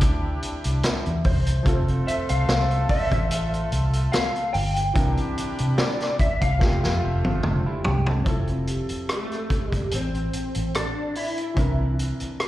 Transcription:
0.00 0.37 D2 medium
0.00 1.64 E3 medium
0.00 1.62 C4 medium
0.00 1.21 D4 medium
0.00 1.63 D4 medium
0.00 1.21 E4 medium
0.00 1.21 G4 medium
0.00 1.64 A#4 medium
0.00 kick loud
0.00 closed hi-hat medium
0.43 closed hi-hat medium
0.64 0.82 C2 medium
0.64 closed hi-hat medium
0.83 2.03 E5 medium
0.83 snare loud
0.83 closed hi-hat medium
1.06 1.23 E2 medium
1.06 closed hi-hat soft
1.24 1.61 C2 medium
1.24 2.10 C5 medium
1.24 kick medium
1.24 open hi-hat soft
1.47 closed hi-hat medium
1.63 2.02 F1 loud
1.63 4.90 F3 medium
1.63 4.50 A3 medium
1.63 4.91 C4 medium
1.63 4.50 F4 medium
1.63 4.92 F4 medium
1.63 4.50 A4 medium
1.63 kick loud
1.63 closed hi-hat medium
1.68 4.93 A4 medium
1.88 closed hi-hat soft
2.06 3.58 C5 medium
2.06 2.13 E5 medium
2.06 closed hi-hat medium
2.29 2.46 C2 medium
2.29 2.90 F5 medium
2.29 closed hi-hat soft
2.49 2.84 C2 medium
2.49 snare loud
2.49 closed hi-hat medium
2.71 closed hi-hat soft
2.89 4.10 E5 loud
2.89 kick medium
2.89 open hi-hat soft
3.12 3.64 A1 medium
3.12 kick medium
3.12 closed hi-hat medium
3.31 closed hi-hat medium
3.54 closed hi-hat soft
3.72 4.08 C2 medium
3.72 closed hi-hat medium
3.93 closed hi-hat medium
4.12 4.53 F5 loud
4.12 snare loud
4.12 closed hi-hat medium
4.36 closed hi-hat soft
4.53 4.90 G1 loud
4.53 5.78 G5 loud
4.53 open hi-hat medium
4.76 closed hi-hat medium
4.94 5.15 C2 loud
4.94 6.56 E3 medium
4.94 6.57 C4 medium
4.94 6.17 D4 medium
4.94 6.58 D4 medium
4.94 6.17 E4 medium
4.94 6.17 G4 medium
4.94 kick loud
4.94 closed hi-hat medium
4.98 6.59 A#4 medium
5.17 closed hi-hat soft
5.38 muted fingered electric bass stroke soft
5.38 closed hi-hat medium
5.58 5.76 C3 medium
5.58 closed hi-hat soft
5.78 6.17 D5 medium
5.78 snare loud
5.78 closed hi-hat medium
6.00 snare soft
6.00 closed hi-hat soft
6.19 6.41 E5 medium
6.19 muted fingered electric bass stroke soft
6.19 kick medium
6.19 closed hi-hat medium
6.41 6.58 C2 medium
6.41 7.80 F5 medium
6.41 kick medium
6.41 closed hi-hat medium
6.58 6.80 F1 loud
6.58 8.22 F3 medium
6.58 8.22 A3 medium
6.58 7.83 A3 medium
6.58 7.83 C4 medium
6.58 8.23 F4 medium
6.58 7.83 F4 medium
6.58 kick medium
6.58 snare medium
6.63 8.24 G4 medium
6.84 7.00 F2 medium
6.84 snare medium
7.04 7.22 F1 medium
7.25 7.42 G1 medium
7.25 high tom medium
7.43 7.63 F1 medium
7.43 7.65 F3 medium
7.43 7.65 D4 medium
7.43 8.63 A4 soft
7.43 mid tom medium
7.66 7.85 G3 medium
7.66 7.84 E4 medium
7.84 8.21 C2 medium
7.84 8.06 G4 medium
7.84 floor tom loud
8.06 8.47 C4 medium
8.06 8.47 A4 medium
8.06 floor tom medium
8.24 8.81 F1 medium
8.24 11.52 F3 medium
8.24 11.52 C4 medium
8.24 11.53 E4 medium
8.24 kick loud
8.24 closed hi-hat medium
8.29 11.54 A4 medium
8.47 closed hi-hat soft
8.67 10.19 G4 medium
8.67 closed hi-hat medium
8.89 muted fingered electric bass stroke soft
8.89 closed hi-hat soft
9.09 9.73 A3 medium
9.09 cross-stick loud
9.09 closed hi-hat medium
9.32 cross-stick soft
9.32 closed hi-hat soft
9.50 muted fingered electric bass stroke soft
9.50 kick medium
9.50 closed hi-hat medium
9.72 9.89 G1 medium
9.72 9.94 G3 medium
9.72 kick medium
9.72 closed hi-hat soft
9.91 10.28 A1 medium
9.91 10.78 C4 medium
9.91 closed hi-hat medium
10.15 closed hi-hat soft
10.33 closed hi-hat medium
10.55 10.72 A1 medium
10.55 closed hi-hat medium
10.74 11.16 D4 medium
10.74 cross-stick loud
10.74 closed hi-hat medium
11.15 11.95 E4 medium
11.15 open hi-hat soft
11.37 closed hi-hat medium
11.54 12.12 C2 medium
11.54 12.48 E3 medium
11.54 12.48 C4 medium
11.54 12.48 D4 medium
11.54 kick loud
11.54 closed hi-hat medium
11.59 12.48 A#4 medium
11.99 closed hi-hat medium
12.20 muted fingered electric bass stroke soft
12.20 closed hi-hat soft
12.40 cross-stick loud
12.40 closed hi-hat medium

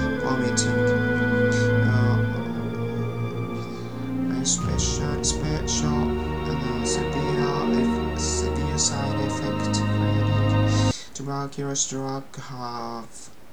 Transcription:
0.00 0.15 D2 medium
0.00 0.16 D2 medium
0.00 0.15 D3 medium
0.00 0.11 F3 medium
0.00 0.16 C4 medium
0.00 2.33 A4 medium
0.00 0.15 C5 medium
0.00 0.16 C5 medium
0.00 0.12 D6 medium
0.00 4.01 D6 soft
0.00 2.89 G#6 soft
0.15 2.36 A1 medium
0.15 2.33 A1 medium
0.15 2.33 A2 medium
0.15 2.33 A3 medium
0.15 2.33 B3 medium
0.15 2.32 B4 medium
0.15 2.38 B4 medium
0.15 2.33 C6 medium
0.15 swell medium
2.36 4.60 A#1 medium
2.36 4.40 A#1 soft
2.36 4.40 A#2 soft
2.36 4.36 F3 soft
2.36 3.49 A#3 soft
2.36 4.36 G#4 soft
2.36 3.49 A#4 medium
2.36 4.36 D6 soft
4.58 8.82 D#2 medium
4.58 8.83 D#2 medium
4.58 8.83 F#3 medium
4.58 8.82 A#3 medium
4.58 8.82 F#4 medium
4.58 8.83 A#4 medium
4.58 8.83 A#5 medium
4.58 10.91 A#5 soft
4.58 7.76 D#6 medium
4.58 impact medium
5.68 10.91 E6 soft
8.85 10.91 G#1 medium
8.85 10.91 G#1 loud
8.85 10.91 G#2 medium
8.85 10.91 A#3 medium
8.85 10.91 C4 medium
8.85 10.91 D#4 medium
8.85 10.91 C5 medium
8.85 10.91 A#5 medium

